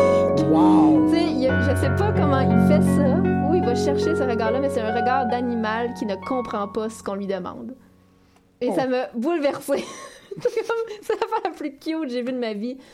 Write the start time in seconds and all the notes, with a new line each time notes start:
Already playing: F#1 F#2 F#3 G#3 A#3 B3 A#4 B4 C#5 D#5 A#5 C#6 D#6
0.38 D#4
0.95 B3
1.49 F#2 F#6
1.82 C#3
2.15 F#3
2.50 A#3
2.87 C#4
3.24 F#4
3.63 G#4
4.02 A#4
4.46 C#5
4.88 F#5
5.29 G#5
5.76 A#5
6.22 C#6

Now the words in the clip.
Wow! tu sais, je sais pas comment il fait ça, ou il va chercher ce regard-là, mais c'est un regard d'animal qui ne comprend pas ce qu'on lui demande. Et Oh. ça m'a bouleversée. c'est l'affaire la plus cute que j'ai vue de ma vie.